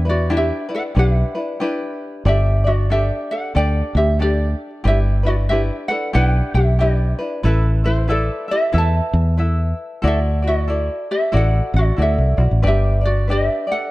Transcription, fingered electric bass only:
Already playing: E2
0.96 B1
2.25 G1
3.56 D2
3.95 D2
4.85 G1
6.15 B1
6.54 B1
7.44 A1
8.74 E2
9.13 E2
10.04 D2
11.34 A1
11.74 A1
11.98 D2
12.18 C2
12.38 B1
12.51 A1
12.63 G1

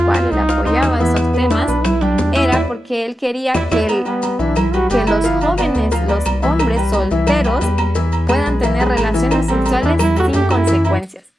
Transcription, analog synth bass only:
Already playing: F2
0.32 C2
0.66 D2
0.83 E2
1.68 B1
2.19 E2
2.53 E2
3.54 E2
3.71 E2
4.39 B1
4.90 G1
5.75 D2
6.26 C2
7.11 C2
7.61 E2
8.47 B1
8.97 A1
9.83 E2
10.34 F#2

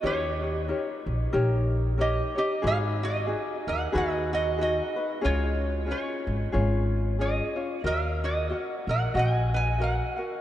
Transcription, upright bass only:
0.04 D#2
1.06 A#1
1.34 A#1
2.64 G#1
3.67 D#2
3.95 D#2
5.25 C#2
6.27 G#1
6.54 G#1
7.84 D#2
8.87 A#1
9.15 A#1

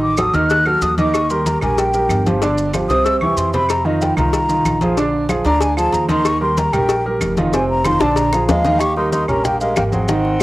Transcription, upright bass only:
Already playing: A1
0.34 D#2
0.82 D#2
1.61 A#1
2.09 G1
2.89 C2
3.37 F2
4.17 C2
4.65 A#1
5.45 D2
5.93 D#2
6.73 A#1
7.21 F1
8.01 A#1
8.48 D#2
9.28 A#1
9.76 G#1

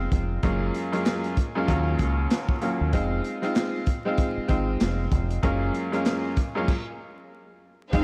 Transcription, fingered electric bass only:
0.12 F1
0.43 F#1
1.69 D#2
2.00 C#2
2.81 D#2
2.93 F1
4.37 muted fingered electric bass stroke
4.49 G#1
4.81 F1
5.12 F1
5.43 F#1
7.93 F1

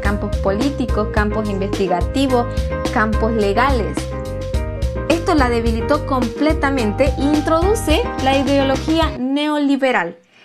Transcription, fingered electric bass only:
0.04 G#1
0.33 D#2
0.60 C2
0.89 A#1
1.17 A#1
1.45 G#1
2.01 G1
2.15 G1
2.28 G#1
2.58 D#2
2.86 C2
3.13 C2
3.41 G#1
3.69 C2
3.98 C2
4.26 F#1
4.54 G1
4.82 A#1
5.10 G1
5.38 F1
5.66 F1
5.94 G1
6.50 F1
6.64 F#1
6.78 G1
7.07 A#1
7.34 G1
7.62 G1
8.04 muted fingered electric bass stroke
8.18 F1
8.47 G1
8.74 C2
9.02 C#2

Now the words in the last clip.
campos políticos, campos investigativos, campos legales. Esto la debilitó completamente e introduce la ideología neoliberal.